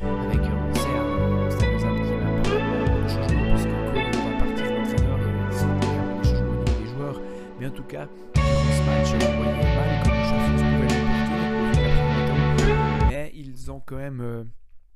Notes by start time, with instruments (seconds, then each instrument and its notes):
Already playing: picked electric bass B1, analog synth pad G3 D4 A4 B4 F#5, clean electric guitar G3 D4 B4, electric slide guitar G4
0.33 picked electric bass D2, clean electric guitar B4, kick
0.54 clean electric guitar F#4
0.75 clean electric guitar D4, electric slide guitar C#5, snare, closed hi-hat
0.97 clean electric guitar F#4
1.17 picked electric bass G1, clean electric guitar B4
1.39 clean electric guitar F#4
1.60 picked electric bass A1, clean electric guitar A3, analog synth pad A3 B3 C#4, electric slide guitar B4, kick, closed hi-hat
1.81 clean electric guitar E4
2.02 clean electric guitar B4
2.23 picked electric bass A1, clean electric guitar E4
2.44 clean electric guitar C#4, electric slide guitar A4, snare, closed hi-hat
2.66 clean electric guitar E4
2.87 picked electric bass G1, clean electric guitar B4, kick
3.08 clean electric guitar E4
3.29 picked electric bass A1, clean electric guitar A3, electric slide guitar G4, kick, closed hi-hat
3.50 clean electric guitar E4
3.72 clean electric guitar B4
3.93 clean electric guitar E4, electric slide guitar A4
4.13 clean electric guitar C#4, snare, closed hi-hat
4.35 clean electric guitar E4
4.56 clean electric guitar B4, electric slide guitar B4
4.77 clean electric guitar E4
4.97 picked electric bass G1, analog synth pad G3 D4 F#4 A4 B4, clean electric guitar G3, kick, closed hi-hat
5.19 clean electric guitar F#4
5.40 clean electric guitar B4
5.61 picked electric bass G1, clean electric guitar F#4
5.82 clean electric guitar D4, snare, closed hi-hat
6.03 clean electric guitar F#4
6.24 picked electric bass B1, clean electric guitar B4, kick
6.45 clean electric guitar F#4
6.67 kick, snare
8.35 picked electric bass D2, overdriven electric guitar D3 A3 F#4 A4, clean electric guitar D3, analog synth pad A4 F#5 C#6, electric slide guitar C#5, kick, closed hi-hat, crash
8.78 clean electric guitar F#4
8.99 picked electric bass D2
9.20 electric slide guitar D5, snare, closed hi-hat, tambourine
9.61 picked electric bass A1, overdriven electric guitar F#4 A4, clean electric guitar A4, kick
10.04 overdriven electric guitar A3 F#4, clean electric guitar A3, kick, closed hi-hat
10.08 overdriven electric guitar A4, electric slide guitar D5
10.47 picked electric bass D2, clean electric guitar F#4
10.88 overdriven electric guitar A3 F#4, snare, closed hi-hat, tambourine
10.92 overdriven electric guitar A4
11.32 clean electric guitar F#4
11.72 picked electric bass D2, overdriven electric guitar D3 A3 C#4, clean electric guitar D3, kick, closed hi-hat
11.77 overdriven electric guitar F#4 A4, electric slide guitar B4
12.16 clean electric guitar F#4
12.37 picked electric bass D2
12.58 clean electric guitar C#4, electric slide guitar A4, snare, closed hi-hat, tambourine
13.00 picked electric bass A1, clean electric guitar A4, kick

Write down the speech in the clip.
avec, euh, on sait, hein, euh, Stade Lausanne qui va pas mal avoir de changements puisque Codro va partir l'entraîneur, il y a eu également des changements au niveau des joueurs, mais en tout cas, durant ce match, on voyait mal comment Chafous pouvait l'emporter au vu de la première mi-temps, mais ils ont quand même...